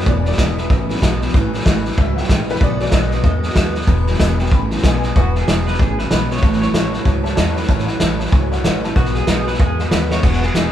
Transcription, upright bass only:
0.07 E1
0.38 E1
0.70 A1
1.02 B1
1.34 A1
1.65 A1
1.98 C#2
2.29 A#1
2.61 B1
2.92 B1
3.24 E2
3.56 D#2
3.87 E1
4.20 E1
4.52 A1
4.83 B1
5.16 E1
5.48 E1
5.80 A1
6.11 B1
6.42 A1
6.73 A1
7.06 C#2
7.37 E2
7.69 A1
8.01 A1
8.32 C#2
8.65 A1
8.96 B1
9.28 B1
9.60 E2
9.91 D#2
10.24 E1
10.54 E1

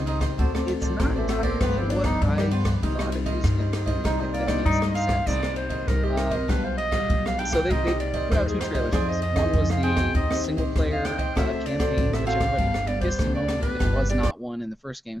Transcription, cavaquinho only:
0.06 D#4 A#4 C5 D#5
0.20 A#4 C5 D#5
0.38 F#4 A4 C5 D5
0.54 A4 C5 D5
0.68 muted cavaquinho stroke
0.82 A4 C5 D5
1.16 A4 C5 D5
1.29 F#4 A4 C5 D5
1.43 A4 C5 D5
1.61 F4 G4 B4 D5
1.77 G4 B4 D5
1.90 muted cavaquinho stroke
2.04 G4 B4 D5
2.38 G4 B4 D5
2.51 F4 G4 B4 D5
2.65 G4 B4 D5
2.83 D#4 A#4 C5 D#5
2.99 A#4 C5 D#5
3.12 muted cavaquinho stroke
3.26 A#4 C5 D#5
3.59 A#4 C5 D#5
3.73 D#4 A#4 C5 D#5
3.86 A#4 C5 D#5
4.04 D#4 A#4 C5 D#5
4.20 A#4 C5 D#5
4.33 muted cavaquinho stroke
4.47 A#4 C5 D#5
4.81 A#4 C5 D#5
4.94 D#4 A#4 C5 D#5
5.09 A#4 C5 D#5
5.27 D#4 A#4 C5 D#5
5.43 A#4 C5 D#5
5.56 muted cavaquinho stroke
5.69 A#4 C5 D#5
6.03 A#4 C5 D#5
6.16 D#4 A#4 C5 D#5
6.30 A#4 C5 D#5
6.48 D4 G4 B4 F5
6.64 G4 B4 F5
6.78 muted cavaquinho stroke
6.91 G4 B4 F5
7.25 G4 B4 F5
7.38 D4 G4 B4 F5
7.52 G4 B4 F5
7.70 D#4 A#4 C5 D#5
7.86 A#4 C5 D#5
8.00 muted cavaquinho stroke
8.14 A#4 C5 D#5
8.47 A#4 C5 D#5
8.60 D#4 A#4 C5 D#5
8.74 A#4 C5 D#5
8.92 F4 G#4 C5 D#5
9.08 G#4 C5 D#5
9.22 muted cavaquinho stroke
9.36 G#4 C5 D#5
9.70 G#4 C5 D#5
9.82 F4 G#4 C5 D#5
9.96 G#4 C5 D#5
10.14 D#4 G4 C5 D#5
10.30 G4 C5 D#5
10.43 muted cavaquinho stroke
10.57 G4 C5 D#5
10.91 G4 C5 D#5
11.04 D#4 G4 C5 D#5
11.18 G4 C5 D#5
11.35 F#4 A4 C5 D5
11.52 A4 C5 D5
11.65 muted cavaquinho stroke
11.79 A4 C5 D5
12.13 A4 C5 D5
12.26 F#4 A4 C5 D5
12.40 A4 C5 D5
12.58 D4 G4 B4 D5
12.74 G4 B4 D5
12.87 muted cavaquinho stroke
13.01 G4 B4 D5
13.35 G4 B4 D5
13.48 D4 G4 B4 D5
13.61 G4 B4 D5
13.79 D4 G4 B4 D5
13.96 G4 B4 D5
14.09 muted cavaquinho stroke
14.23 G4 B4 D5

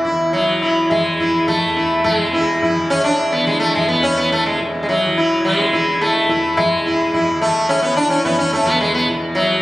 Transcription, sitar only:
0.04 E4
0.33 F#3
0.63 E4
0.91 G#3
1.20 E4
1.48 A3
1.76 E4
2.04 A3
2.15 G#3
2.34 E4
2.63 E4
2.90 C#4
3.04 D4
3.32 B3
3.47 G#3
3.60 A3
3.75 G#3
3.88 B3
4.03 C#4
4.18 B3
4.32 A3
4.46 G#3
4.83 G#3
4.89 F#3
5.18 E4
5.45 G#3
5.73 E4
6.01 A3
6.30 E4
6.57 G#3
6.86 E4
7.14 E4
7.42 A3
7.69 C#4
7.82 B3
7.96 D4
8.10 C#4
8.25 B3
8.39 C#4
8.53 A3
8.66 B3
8.81 G#3
8.94 B3
9.35 F#3

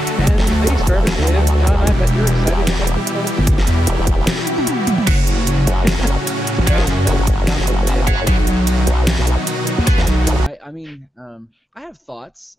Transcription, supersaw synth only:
Already playing: D3 F#3 A3 F#4 A4
1.87 B2 E3 G3 E4 G4
5.07 A2 C#3 F#3 C#4 F#4
8.27 B2 D#3 D#4 F#4

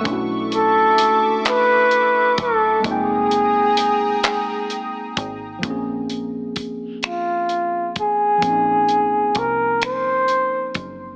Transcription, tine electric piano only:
0.01 A3 C#4
0.06 D4 E4
0.12 F#4
2.79 G#3 A#3
2.85 C4 D#4
2.91 G5
5.59 F3 A#3
5.65 C4 C#4
5.70 G#4
8.37 F3 A#3
8.44 C4 C#4
8.49 D#4

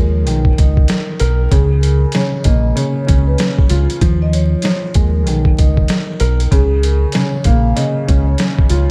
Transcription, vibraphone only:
Already playing: A#4
1.51 G#4
1.81 A#4
2.15 C#5
2.44 D#5
2.77 C#5
3.27 B4
4.22 D#5
4.33 C#5
4.96 A#4
6.53 G#4
6.84 A#4
7.13 C#5
7.46 F5
7.76 D#5
8.27 C#5

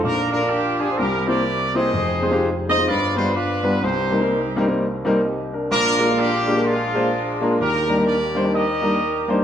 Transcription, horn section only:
0.05 D4 F4 A#4
0.32 A#4
0.50 G4
0.79 G#4
0.98 E4 G4 A#4
1.27 G4 A#4 D5
1.75 G#4 C5 D#5
2.70 D#5
2.88 F4 B4 D5
3.16 C5
3.35 D4 F4 B4
3.83 D#4 G4 C5
5.71 D4 F4 A#4
6.19 D4 G4
6.66 G#3 D4 F4
7.61 D4 G4 A#4
8.07 G4 A#4 D5
8.55 G4 A#4 D#5

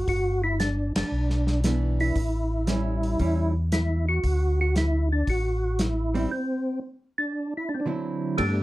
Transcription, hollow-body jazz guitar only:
1.65 E3 B3 D4
2.67 G3 C#4 E4
3.20 G3 C#4 E4
6.14 G3 C4 E4
7.86 D3 F#3 C4 E4

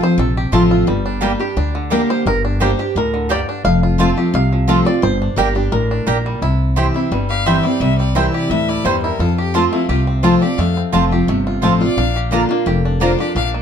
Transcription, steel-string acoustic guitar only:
Already playing: F2
0.01 C4 F4
0.18 C3
0.53 F3 A3 C4 F4
0.87 G2
1.21 G3 A#3 D4 G4
1.39 D4 G4
1.57 D3
1.91 G3 A#3 D4 G4
2.26 G2
2.61 G3 A#3 D4 G4
2.79 D4 G4
2.96 A2
3.30 G2
3.65 F2
3.98 F3 A3 C4 F4
4.17 C4 F4
4.34 C3
4.68 F3 A3 C4 F4
4.85 C4 F4
5.02 G2
5.36 G3 A#3 D4 G4
5.55 D4 G4
5.72 A2
6.07 A#2
6.42 C3
6.76 E3 G3 C4 E4
6.94 C4 E4
7.12 G2
7.46 E3 G3 C4 E4
7.64 C4 E4
7.81 C3
8.15 E3 G3 C4 E4
8.51 A2
8.85 G2
9.20 F2
9.54 F3 A3 C4 F4
9.73 C4 F4
9.89 C3
10.23 F3 A3 C4 F4
10.42 C4 F4
10.59 F2
10.92 F3 A3 C4 F4
11.11 C4 F4
11.28 C3
11.62 F3 A3 C4 F4
11.81 C4 F4
11.98 A#2
12.31 D3 A#3 D4 F4
12.49 D4 F4
12.66 F2
13.00 D3 A#3 D4 F4
13.18 D4 F4
13.36 A#2

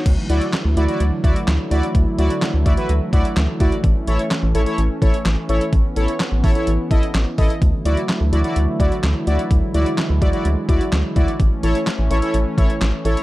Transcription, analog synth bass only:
0.06 D2
0.30 D2
0.65 D2
0.77 D2
1.00 D2
1.24 D2
1.48 D2
1.71 D2
1.95 D2
2.18 D2
2.54 D2
2.66 D2
2.89 D2
3.13 D2
3.37 D2
3.60 D2
3.84 A1
4.07 A1
4.43 A1
4.55 A1
4.78 A1
5.02 A1
5.26 A1
5.49 A1
5.73 A1
5.96 A1
6.32 A1
6.44 A1
6.67 A1
6.91 A1
7.14 A1
7.38 A1
7.62 D2
7.85 D2
8.21 D2
8.33 D2
8.56 D2
8.80 D2
9.03 D2
9.27 D2
9.51 D2
9.74 D2
10.10 D2
10.22 D2
10.45 D2
10.69 D2
10.92 D2
11.16 D2
11.40 A1
11.63 A1
11.99 A1
12.10 A1
12.34 A1
12.58 A1
12.81 A1
13.05 A1

